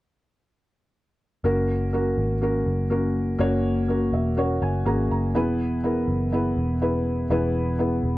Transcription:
1.44 2.14 F#1 medium
1.44 1.85 A#3 medium
1.44 1.86 C#4 medium
1.44 1.86 F#4 medium
1.44 1.86 A#4 medium
1.93 2.34 A#3 medium
1.93 2.35 C#4 medium
1.93 2.35 F#4 medium
1.93 2.35 A#4 medium
2.18 2.63 G#1 medium
2.41 2.83 A#3 medium
2.41 2.83 C#4 medium
2.41 2.84 F#4 medium
2.41 2.84 A#4 medium
2.66 3.36 F#1 medium
2.90 3.32 A#3 medium
2.90 3.32 C#4 medium
2.90 3.32 F#4 medium
2.90 3.33 A#4 medium
3.39 4.09 F#1 medium
3.39 3.80 A#3 medium
3.39 3.81 C#4 medium
3.39 3.81 F#4 medium
3.39 3.81 C#5 medium
3.88 4.30 A#3 medium
3.88 4.30 C#4 medium
3.88 4.30 F#4 medium
3.88 4.31 A#4 medium
4.13 4.58 E1 medium
4.13 4.36 E5 medium
4.37 4.78 A#3 medium
4.37 4.79 C#4 medium
4.37 4.79 F#4 medium
4.37 4.79 C#5 medium
4.37 4.60 F#5 medium
4.62 4.84 F#1 medium
4.62 4.85 G#5 medium
4.85 5.09 G#1 medium
4.85 5.27 A#3 medium
4.85 5.27 C#4 medium
4.85 5.28 F#4 medium
4.85 5.28 G#4 medium
4.85 5.09 A#5 medium
5.10 5.34 F#1 medium
5.10 5.34 A#5 medium
5.34 6.04 E1 medium
5.34 6.04 E3 medium
5.34 5.76 B3 medium
5.34 5.76 E4 medium
5.34 5.77 G#4 medium
5.34 5.77 B4 medium
5.83 6.25 B3 medium
5.83 6.25 E4 medium
5.83 6.25 G#4 medium
5.83 6.26 A#4 medium
6.08 6.53 F#1 medium
6.32 6.74 B3 medium
6.32 6.74 E4 medium
6.32 6.74 G#4 medium
6.32 6.75 B4 medium
6.57 7.27 E1 medium
6.81 7.23 B3 medium
6.81 7.23 E4 medium
6.81 7.23 G#4 medium
6.81 7.24 B4 medium
7.30 8.00 E1 medium
7.30 8.00 E3 medium
7.30 7.72 B3 medium
7.30 7.72 E4 medium
7.30 7.72 G#4 medium
7.30 7.72 B4 medium
7.79 8.17 B3 medium
7.79 8.17 E4 medium
7.79 8.17 G#4 medium
7.79 8.17 B4 medium
8.03 8.17 E1 medium

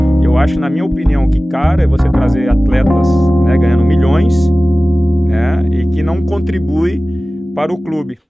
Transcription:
0.00 0.45 C#2 loud
0.00 2.09 F3 medium
0.00 2.09 C4 medium
0.00 2.10 D#4 medium
0.55 muted fingered electric bass stroke soft
0.91 muted fingered electric bass stroke soft
1.05 1.35 G#1 medium
1.63 1.75 D#2 medium
1.78 1.95 C#2 medium
1.99 2.11 C2 loud
2.13 2.31 A#1 loud
2.13 2.82 G#3 medium
2.13 2.82 C4 medium
2.13 2.82 D4 medium
2.50 2.67 G#1 medium
2.71 2.83 G#1 medium
2.84 7.17 D#2 loud
2.84 7.14 G3 medium
2.84 7.17 C4 medium
2.88 7.19 C#4 medium
2.88 7.21 F4 loud

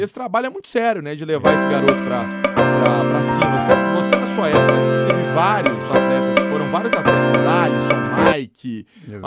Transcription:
1.45 2.14 G3 medium
1.45 2.15 C4 medium
1.45 2.15 E4 medium
1.45 2.16 C5 medium
1.45 shaker medium
1.61 shaker soft
1.74 shaker soft
1.88 cross-stick loud
1.88 shaker medium
2.02 shaker medium
2.16 shaker medium
2.30 shaker soft
2.44 cross-stick medium
2.44 shaker medium
2.57 3.27 C3 medium
2.57 3.27 A#3 medium
2.57 3.27 D4 medium
2.57 3.27 F4 medium
2.57 3.28 C5 medium
2.57 shaker medium
2.73 shaker medium
2.86 cross-stick medium
2.86 shaker soft
3.00 shaker medium
3.14 shaker medium
3.28 3.41 A#5 medium
3.28 shaker medium
3.42 3.56 G5 medium
3.42 cross-stick medium
3.42 shaker soft
3.56 3.83 F5 medium
3.56 shaker medium
3.69 4.39 G3 medium
3.69 4.39 C4 medium
3.69 4.40 E4 medium
3.69 4.40 C5 medium
3.69 shaker medium
3.85 shaker soft
3.98 shaker soft
4.13 cross-stick loud
4.13 shaker medium
4.27 shaker medium
4.41 shaker medium
4.53 5.43 C3 medium
4.53 5.44 A3 medium
4.53 5.44 C4 medium
4.53 5.44 F4 medium
4.53 5.45 C5 medium
4.53 shaker soft
4.69 cross-stick medium
4.69 shaker medium
4.81 shaker medium
4.98 shaker medium
5.10 cross-stick medium
5.10 shaker soft
5.24 shaker medium
5.38 shaker medium
5.53 shaker medium
5.66 cross-stick medium
5.66 shaker soft
5.81 shaker medium
5.93 6.63 G3 medium
5.93 6.63 C4 medium
5.93 6.64 E4 medium
5.93 6.64 C5 medium
5.93 shaker medium
6.09 shaker soft
6.22 shaker soft
6.37 cross-stick loud
6.37 shaker medium
6.51 shaker medium
6.65 shaker soft
6.79 shaker soft
6.93 cross-stick medium
6.93 shaker medium
7.05 7.75 C3 medium
7.05 7.75 A#3 medium
7.05 7.13 C#4 medium
7.05 7.76 F4 medium
7.05 7.76 C5 loud
7.05 shaker medium
7.13 7.79 D4 medium
7.22 shaker medium
7.34 cross-stick medium
7.34 shaker soft
7.48 shaker medium
7.63 shaker medium
7.78 shaker medium
7.90 cross-stick medium
7.90 shaker soft
8.05 shaker medium
8.17 8.32 G3 medium
8.17 8.32 C4 medium
8.17 8.32 E4 medium
8.17 8.26 A#4 medium
8.17 shaker medium
8.26 8.32 C5 medium

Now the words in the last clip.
E esse trabalho é muito sério, né? De levar é. esse garoto para para cima. Você, você, na sua época, teve vários atletas, foram vários atletas, Alisson, Mike, Exato.